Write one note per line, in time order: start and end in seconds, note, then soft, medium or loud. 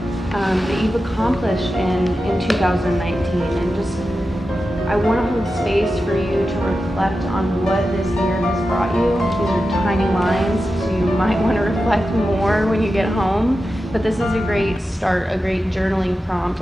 0.00 1.21 A#1 medium
0.00 0.58 A#3 soft
0.00 0.58 C#4 soft
0.00 0.58 F4 soft
0.00 0.58 A#4 medium
0.00 0.58 F5 medium
0.00 0.61 A#5 medium
0.62 1.16 A#3 soft
0.62 1.17 C#4 soft
0.62 1.17 F4 soft
1.19 1.39 A#1 soft
1.19 1.40 F4 soft
1.19 1.47 C#5 medium
1.40 1.56 A#3 soft
1.40 1.57 C#4 soft
1.40 1.57 F4 soft
1.47 1.74 F#4 soft
1.47 1.75 D#5 medium
1.58 1.74 A#3 soft
1.58 1.75 C#4 soft
1.58 1.75 F4 soft
1.74 1.92 A#3 soft
1.74 1.93 C#4 soft
1.74 1.93 F4 soft
1.74 2.14 A#4 medium
1.74 2.16 F5 medium
1.93 2.10 A#3 soft
1.93 2.10 C#4 soft
1.93 2.11 F4 soft
2.12 2.28 A#3 soft
2.12 2.29 C#4 soft
2.12 2.29 F4 soft
2.17 2.28 A#4 medium
2.17 2.31 F#5 medium
2.28 2.47 A#3 soft
2.28 2.47 C#4 soft
2.28 2.47 F4 soft
2.28 2.56 A#4 soft
2.28 2.57 F5 medium
2.50 2.66 A#3 soft
2.50 2.66 C#4 soft
2.50 2.66 F4 soft
2.57 2.84 F#4 medium
2.57 2.85 D#5 medium
2.68 2.84 A#3 soft
2.68 2.84 C#4 soft
2.68 2.84 F4 soft
2.85 3.04 A#1 soft
2.85 3.11 F4 soft
2.85 3.12 D5 medium
3.06 3.21 G3 soft
3.06 3.22 C4 soft
3.06 3.11 E4 soft
3.11 3.23 E4 soft
3.11 3.40 C5 medium
3.23 3.39 G3 soft
3.23 3.40 C4 soft
3.23 3.40 E4 soft
3.40 3.58 G3 soft
3.40 3.58 C4 soft
3.40 3.60 E4 medium
3.40 4.50 A#4 medium
3.61 3.76 G3 soft
3.61 3.76 C4 soft
3.61 3.77 E4 soft
3.78 3.94 G3 soft
3.78 3.94 C4 soft
3.78 3.95 E4 soft
3.97 4.12 G3 soft
3.97 4.13 C4 soft
3.97 4.13 E4 soft
4.15 4.31 G3 soft
4.15 4.31 C4 soft
4.15 4.31 E4 soft
4.33 4.49 G3 soft
4.33 4.49 C4 soft
4.33 4.49 E4 soft
4.49 4.68 A1 soft
4.49 4.69 D#4 medium
4.49 4.77 C5 medium
4.69 4.85 F3 soft
4.69 4.85 C4 soft
4.69 4.86 D#4 soft
4.78 5.03 F#4 medium
4.78 5.05 D#5 medium
4.89 5.04 F3 soft
4.89 5.04 C4 soft
4.89 5.05 D#4 soft
5.04 5.21 F3 soft
5.04 5.21 C4 soft
5.04 5.22 D#4 soft
5.04 5.42 A4 medium
5.04 5.44 F5 medium
5.24 5.39 F3 soft
5.24 5.39 C4 soft
5.24 5.40 D#4 soft
5.41 5.56 F3 soft
5.41 5.57 C4 soft
5.41 5.57 D#4 soft
5.45 5.58 A#4 medium
5.45 5.58 F#5 medium
5.57 5.74 F3 soft
5.57 5.74 C4 soft
5.57 5.75 D#4 soft
5.57 5.83 A4 medium
5.57 5.84 F5 medium
5.76 5.92 F3 soft
5.76 5.92 C4 soft
5.76 5.92 D#4 soft
5.82 6.08 F#4 medium
5.82 6.10 D#5 medium
5.93 6.09 F3 soft
5.93 6.09 C4 soft
5.93 6.10 D#4 soft
6.09 6.28 A#1 soft
6.09 6.35 F4 medium
6.09 6.36 C#5 medium
6.27 6.43 F3 soft
6.27 6.43 A#3 soft
6.27 6.44 C#4 soft
6.33 6.60 D#4 medium
6.33 6.61 C5 medium
6.45 6.60 F3 soft
6.45 6.61 A#3 soft
6.45 6.60 C#4 soft
6.61 6.76 F3 soft
6.61 6.77 A#3 soft
6.61 6.78 C#4 medium
6.61 7.66 A#4 medium
6.78 6.94 F3 soft
6.78 6.95 A#3 soft
6.78 6.95 C#4 soft
6.96 7.12 F3 soft
6.96 7.13 A#3 soft
6.96 7.13 C#4 soft
7.13 7.30 F3 soft
7.13 7.30 A#3 soft
7.13 7.30 C#4 soft
7.32 7.48 F3 soft
7.32 7.48 A#3 soft
7.32 7.49 C#4 soft
7.50 7.65 F3 soft
7.50 7.66 A#3 soft
7.50 7.66 C#4 soft
7.66 7.84 A#1 medium
7.66 7.83 F4 medium
7.66 8.16 D5 medium
7.84 8.00 F3 soft
7.84 8.00 A#3 soft
7.84 8.00 F4 soft
8.02 8.16 F3 soft
8.02 8.17 A#3 soft
8.02 8.18 F4 soft
8.16 8.34 F3 soft
8.16 8.34 A#3 soft
8.16 8.35 F4 medium
8.16 8.42 D5 medium
8.16 8.44 A#5 loud
8.36 8.52 F3 soft
8.36 8.52 A#3 soft
8.36 8.52 F4 soft
8.43 8.68 F5 medium
8.43 8.70 D6 medium
8.54 8.69 F3 soft
8.54 8.70 A#3 soft
8.54 8.70 F4 soft
8.70 8.87 F3 soft
8.70 8.87 A#3 soft
8.70 8.87 F4 soft
8.70 8.95 E5 medium
8.70 8.96 C6 medium
8.89 9.03 F3 soft
8.89 9.04 A#3 soft
8.89 9.04 F4 soft
8.94 9.20 D5 medium
8.94 9.21 A#5 medium
9.05 9.20 F3 soft
9.05 9.21 A#3 soft
9.05 9.21 F4 soft
9.20 9.39 G2 medium
9.20 9.46 E5 medium
9.20 9.47 C6 loud
9.38 9.54 G3 soft
9.38 9.55 A#3 soft
9.38 9.55 E4 soft
9.47 9.72 D5 medium
9.47 9.74 A#5 medium
9.56 9.72 G3 soft
9.56 9.73 A#3 soft
9.56 9.73 E4 soft
9.72 9.89 G3 soft
9.72 9.90 A#3 soft
9.72 9.90 E4 soft
9.72 9.98 C5 medium
9.72 9.99 A5 medium
9.92 10.07 G3 soft
9.92 10.08 A#3 soft
9.92 10.08 E4 soft
9.99 10.25 A#4 medium
9.99 10.26 G5 medium
10.11 10.26 G3 soft
10.11 10.26 A#3 soft
10.11 10.27 E4 soft
10.27 10.44 G3 soft
10.27 10.44 A#3 soft
10.27 10.44 E4 soft
10.27 10.77 G4 medium
10.27 10.80 E5 medium
10.46 10.62 G3 soft
10.46 10.62 A#3 soft
10.46 10.62 E4 soft
10.64 10.79 G3 soft
10.64 10.80 A#3 soft
10.64 10.80 E4 soft
10.80 10.98 G2 soft
10.80 11.06 E4 medium
10.80 11.07 C#5 medium
11.00 11.15 E3 soft
11.00 11.15 A3 soft
11.00 11.15 C#4 soft
11.07 11.32 F4 medium
11.07 11.34 D5 medium
11.18 11.33 E3 soft
11.18 11.33 A3 soft
11.18 11.34 C#4 soft
11.34 11.51 E3 soft
11.34 11.51 A3 soft
11.34 11.52 C#4 soft
11.34 11.72 G4 medium
11.34 11.75 E5 medium
11.54 11.69 E3 soft
11.54 11.69 A3 soft
11.54 11.70 C#4 soft
11.73 11.88 E3 soft
11.73 11.89 A3 soft
11.73 11.89 C#4 soft
11.73 11.89 A4 medium
11.73 11.89 F5 medium
11.90 12.09 F2 soft
11.90 12.16 G4 medium
11.90 12.18 E5 medium
12.09 12.26 F3 soft
12.09 12.26 A3 soft
12.09 12.26 D4 soft
12.18 12.45 F4 soft
12.18 12.47 D5 medium
12.28 12.45 F3 soft
12.28 12.45 A3 soft
12.28 12.46 D4 soft
12.47 12.66 A2 soft
12.47 12.67 D4 medium
12.47 13.05 A#4 medium
12.68 12.84 F3 soft
12.68 12.84 A3 soft
12.68 12.85 D4 soft
12.86 13.02 F3 soft
12.86 13.03 A3 soft
12.86 13.03 D4 soft
13.03 13.21 F3 soft
13.03 13.22 A3 soft
13.03 13.22 D4 soft
13.03 13.90 A4 soft
13.23 13.40 F3 soft
13.23 13.40 A3 soft
13.23 13.40 D4 soft
13.42 13.59 F3 soft
13.42 13.59 A3 soft
13.42 13.60 D4 soft
13.63 13.81 A2 soft
13.83 13.99 E3 soft
13.83 13.99 A3 soft
13.83 14.00 C#4 soft
14.01 14.18 E3 soft
14.01 14.18 A3 soft
14.01 14.19 C#4 soft
14.20 14.77 D2 soft
14.20 14.73 F5 medium
14.20 14.73 D6 medium
14.20 14.77 F6 medium
14.41 14.70 F3 soft
14.59 14.77 D4 soft